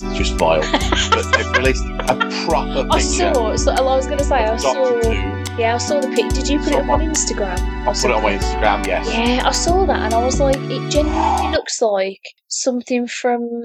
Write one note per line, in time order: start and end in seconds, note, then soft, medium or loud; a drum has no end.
0.00 0.17 E1 loud
0.00 2.07 G3 medium
0.00 2.89 G3 medium
0.00 2.04 B3 medium
0.00 2.04 D4 medium
0.00 2.05 F#4 medium
0.00 2.89 E5 medium
0.00 9.64 F#5 medium
0.00 5.84 D6 medium
0.19 0.78 E1 loud
0.19 kick medium
0.39 finger snap loud
0.39 closed hi-hat medium
0.81 1.62 E2 loud
0.81 kick medium
0.81 closed hi-hat medium
1.23 closed hi-hat medium
1.65 2.06 E1 medium
1.65 kick medium
1.65 closed hi-hat medium
2.08 2.92 G3 medium
2.08 2.93 B3 medium
2.08 2.92 D4 medium
2.08 2.93 A4 medium
2.08 finger snap loud
2.08 closed hi-hat medium
2.50 2.91 E1 loud
2.50 closed hi-hat medium
2.91 3.55 B1 loud
2.91 5.83 A3 medium
2.91 5.84 C#4 medium
2.91 5.85 D4 medium
2.91 5.85 F#4 medium
2.91 5.85 B4 medium
2.91 9.64 A5 medium
2.91 kick loud
2.91 closed hi-hat medium
3.35 closed hi-hat medium
3.57 4.17 B1 medium
3.57 kick medium
3.77 finger snap loud
3.77 closed hi-hat medium
4.19 4.60 B1 medium
4.19 kick medium
4.19 closed hi-hat medium
4.61 closed hi-hat medium
5.03 5.84 F#2 medium
5.03 kick medium
5.03 closed hi-hat medium
5.46 finger snap loud
5.46 closed hi-hat medium
5.87 9.65 G3 medium
5.87 9.22 A3 medium
5.87 9.22 B3 medium
5.87 9.23 D4 medium
5.87 9.23 F#4 medium
5.87 9.65 B5 medium
5.87 closed hi-hat soft
6.02 closed hi-hat medium
6.16 closed hi-hat medium
6.30 6.93 G1 loud
6.30 kick loud
6.30 closed hi-hat medium
6.72 closed hi-hat medium
6.95 7.55 G1 medium
6.95 kick medium
7.15 finger snap loud
7.15 closed hi-hat medium
7.57 8.38 G1 loud
7.57 kick medium
7.57 closed hi-hat medium
8.00 closed hi-hat medium
8.41 9.22 G1 loud
8.41 8.63 F#4 medium
8.41 8.63 A4 medium
8.41 kick loud
8.41 closed hi-hat medium
8.64 9.05 D4 medium
8.64 9.04 F#4 medium
8.84 finger snap loud
8.84 closed hi-hat medium
9.07 9.66 B3 medium
9.07 9.65 D4 medium
9.26 9.67 G1 loud
9.26 closed hi-hat soft
9.40 closed hi-hat medium
9.54 closed hi-hat medium
9.67 10.31 D2 loud
9.67 11.56 A3 medium
9.67 11.56 C#4 medium
9.67 11.56 E4 medium
9.67 11.56 F#4 medium
9.67 11.56 E5 medium
9.67 11.56 C#6 medium
9.67 11.56 D6 medium
9.67 kick loud
9.67 closed hi-hat medium
10.11 closed hi-hat medium
10.33 10.93 D3 loud
10.33 kick medium
10.53 finger snap loud
10.53 closed hi-hat medium
10.95 11.56 D2 loud
10.95 kick medium
10.95 closed hi-hat medium
11.38 closed hi-hat medium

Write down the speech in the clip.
It's just vile. but they've released a proper picture. I saw. So, oh, I was going to say I saw. Yeah, I saw the pic. Did you put it on up my- on Instagram? Or put it on my? Instagram. Yes. Yeah, I saw that and I was like, it genuinely looks like something from